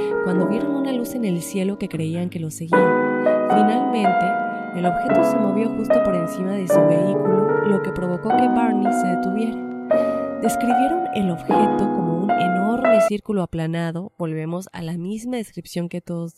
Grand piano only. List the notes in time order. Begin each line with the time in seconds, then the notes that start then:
Already playing: C#3 G#3 A#3 E4 G#4 A#4
0.11 A#4
0.31 D#3 G3
0.38 C#4 E4
2.72 D#3 G#3 B3 B4
2.76 F#4
3.26 D#5
3.50 G#3 F#5
3.54 D#4
4.04 F5
4.84 F5
5.07 C#3 G#3 E5
5.15 B3 E4
5.90 D#5
6.70 D3 G3 D5
6.74 A#3 E4
7.14 G#4
7.25 A4
7.49 A#4
8.30 B2 A#3 B3 D#4 F#5
8.85 F5
9.90 A#3 C#4 D#5
10.45 F5
10.70 F#5
11.48 D#3 G#3 B3 G#5
11.53 F4
12.29 F5
12.84 E5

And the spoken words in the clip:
cuando vieron una luz en el cielo que creían que los seguía. Finalmente, el objeto se movió justo por encima de su vehículo, lo que provocó que Barney se detuviera. Describieron el objeto como un enorme círculo aplanado, volvemos a la misma descripción que todos